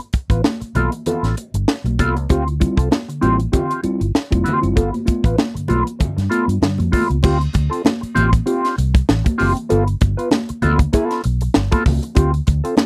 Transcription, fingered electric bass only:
0.30 0.40 A1 medium
0.61 muted fingered electric bass stroke soft
0.75 0.88 B1 medium
1.23 1.33 A1 medium
1.54 1.64 G1 medium
1.84 1.99 B1 medium
1.99 2.16 C2 medium
2.16 2.26 C#2 medium
2.30 2.65 D2 medium
2.77 2.87 C2 medium
3.23 3.45 A1 medium
3.84 muted fingered electric bass stroke soft
4.01 4.11 G1 medium
4.32 4.42 F1 medium
4.63 4.73 F#1 medium
4.77 4.89 G1 loud
5.24 5.34 A1 medium
5.55 muted fingered electric bass stroke soft
5.69 5.82 B1 medium
6.17 6.27 G2 medium
6.48 6.58 G2 medium
6.62 6.80 G2 medium
6.79 6.89 F2 medium
7.10 7.20 C#2 medium
7.24 7.46 D2 loud
7.55 7.67 D2 medium
8.03 muted fingered electric bass stroke soft
8.17 8.39 A1 loud
8.78 9.00 C2 medium
9.09 9.21 A1 medium
9.40 9.52 F#1 medium
9.72 9.93 G1 loud
10.02 10.14 G1 medium
10.50 muted fingered electric bass stroke soft
10.63 10.85 D2 medium
11.25 11.47 B1 medium
11.56 11.68 G1 loud
11.86 11.98 C#2 medium
12.17 12.39 D2 loud
12.48 12.60 D2 loud

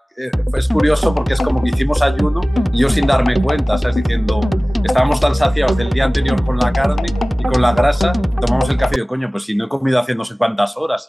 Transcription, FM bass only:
0.57 0.76 C2 medium
1.03 1.23 A#1 medium
1.50 1.69 C2 loud
1.96 2.16 C2 medium
2.43 2.62 C2 medium
2.89 3.09 A#1 medium
3.36 3.55 C2 loud
3.82 4.02 C2 medium
4.29 4.48 C2 medium
4.75 4.95 A#1 medium
5.22 5.41 C2 loud
5.68 5.88 C2 medium
6.15 6.34 C2 medium
6.61 6.81 A#1 medium
7.08 7.27 G1 loud
7.54 7.74 C2 medium
8.01 8.20 C2 medium
8.47 8.67 A#1 medium

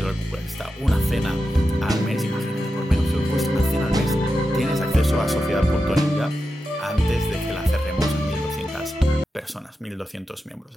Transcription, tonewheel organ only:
0.89 4.91 C#3 medium
0.89 4.92 G3 soft
0.89 4.92 B4 medium
3.29 3.60 C4 medium
3.63 3.94 E4 medium
3.94 4.27 A4 medium
4.26 4.60 C5 medium
4.62 4.94 E5 medium
4.93 5.93 E3 soft
4.93 5.93 F#3 soft
4.93 5.93 C4 medium
4.93 4.97 C#5 medium
4.98 6.28 D5 medium
6.66 6.98 D5 medium
7.00 7.32 A4 medium
7.34 7.66 E4 medium
7.69 8.00 C5 medium
8.03 8.34 D5 medium
8.33 8.66 A4 medium
8.68 9.01 E4 medium
9.02 9.24 E3 medium
9.02 9.24 F#3 soft
9.02 9.24 C4 medium
9.02 9.24 C5 medium

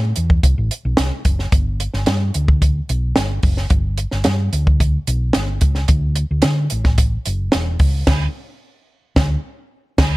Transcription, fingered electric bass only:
0.00 0.12 A2 medium
0.17 0.39 E2 medium
0.44 0.55 C2 medium
0.58 0.69 A1 medium
0.85 0.96 B1 medium
0.99 1.10 C2 medium
1.25 1.48 F#1 medium
1.52 1.86 G1 medium
1.94 2.05 G1 medium
2.08 2.30 G2 medium
2.35 2.79 D2 medium
2.90 3.12 B1 medium
3.16 3.38 G1 medium
3.44 3.66 F#1 medium
3.71 4.04 G1 medium
4.12 4.23 G1 medium
4.26 4.48 G2 loud
4.53 4.97 D2 medium
5.08 5.30 B1 medium
5.35 5.57 G1 medium
5.62 5.84 C#2 medium
5.89 6.23 D2 medium
6.31 6.42 D2 medium
6.45 6.66 D3 medium
6.72 7.16 A1 medium
7.27 7.49 F#1 medium
7.54 7.76 E1 medium
7.80 8.02 C#2 medium
8.08 8.26 D2 medium
9.17 9.35 D2 medium
9.99 10.16 D2 medium

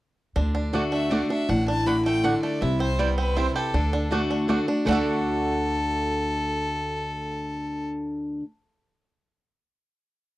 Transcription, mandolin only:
0.74 0.83 A3 medium
0.74 0.83 F#4 medium
0.74 0.83 D5 medium
0.74 0.83 F#5 medium
1.11 1.20 A3 medium
1.11 1.20 F#4 medium
1.11 1.21 D5 medium
1.11 1.21 F#5 loud
1.87 1.96 A3 medium
1.87 1.96 F#4 medium
1.87 1.96 D5 medium
1.87 1.96 F#5 loud
2.24 2.33 A3 medium
2.24 2.33 F#4 medium
2.24 2.33 D5 medium
2.24 2.33 F#5 medium
2.99 3.08 C4 medium
2.99 3.08 E4 medium
2.99 3.09 C5 loud
2.99 3.09 G5 loud
3.37 3.46 C4 medium
3.37 3.46 E4 medium
3.37 3.46 C5 medium
3.37 3.46 G5 loud
4.11 4.21 A3 medium
4.11 4.21 F#4 medium
4.11 4.21 D5 loud
4.11 4.21 F#5 loud
4.49 4.58 A3 medium
4.49 4.58 F#4 medium
4.49 4.58 D5 medium
4.49 4.59 F#5 loud
4.86 8.43 A3 medium
4.86 8.44 F#4 medium
4.86 8.45 D5 medium
4.86 8.46 F#5 medium

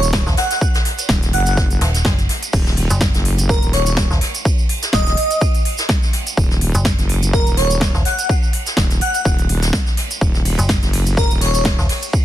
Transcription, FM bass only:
0.27 0.36 D#1 loud
1.81 2.04 D#1 medium
2.05 2.28 F#1 medium
2.91 3.12 F#1 loud
4.11 4.20 D#1 loud
6.75 6.97 F#1 loud
7.95 8.04 D#1 loud
10.59 10.80 F#1 loud
11.79 11.88 D#1 loud

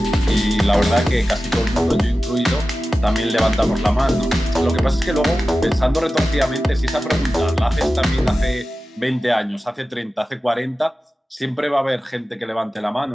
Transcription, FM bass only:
0.00 0.25 E1 loud
0.28 0.72 E1 loud
0.74 1.05 E2 loud
1.06 1.52 E1 loud
1.53 1.75 E1 loud
1.76 1.88 E2 medium
1.90 2.21 E1 loud
3.39 3.61 E1 loud
3.62 4.07 E1 medium
4.09 4.54 E1 medium
4.55 4.77 E2 medium
4.79 5.24 E1 medium
5.25 5.47 E1 loud
5.48 5.60 E2 medium
5.62 5.93 E1 loud
7.11 7.33 E1 medium
7.34 7.79 E2 loud
7.81 8.16 D2 loud
8.18 8.27 E1 loud
8.28 8.49 E1 loud

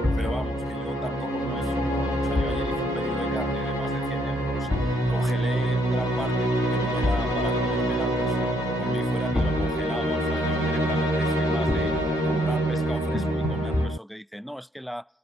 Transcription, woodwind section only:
0.04 4.70 C#4 medium
0.04 4.67 F4 medium
0.04 4.71 G#4 medium
0.04 4.66 F5 medium
4.71 9.35 D#4 medium
4.71 9.34 F#4 medium
4.71 9.37 B4 medium
4.71 9.35 D#5 medium
9.35 13.69 D#4 medium
9.35 13.69 F#4 loud
9.35 13.73 A#4 medium
9.35 13.69 D#5 loud

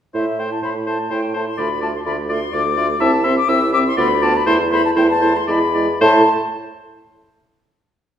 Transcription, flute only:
0.14 0.40 E5 medium
0.39 0.53 G5 soft
0.52 0.62 A5 soft
0.63 0.69 B5 soft
0.86 1.12 A5 medium
1.11 1.34 G5 medium
1.35 1.40 A5 medium
1.47 1.60 C6 medium
1.58 1.81 B5 medium
1.82 1.87 A5 medium
1.95 2.00 C6 medium
2.06 2.12 B5 medium
2.30 2.55 C6 medium
2.53 3.01 D6 medium
3.00 3.25 A5 medium
3.24 3.36 C6 medium
3.37 3.50 D6 medium
3.48 3.72 E6 medium
3.73 3.79 D6 loud
3.87 3.98 C6 medium
3.98 4.24 B5 medium
4.22 4.38 A5 medium
4.36 4.46 B5 medium
4.47 4.53 C6 loud
4.71 4.83 B5 medium
4.85 4.90 A5 medium
4.97 5.02 G5 medium
5.09 5.38 A5 medium
5.36 5.48 C6 medium
5.49 6.01 B5 medium
6.01 6.30 A5 loud

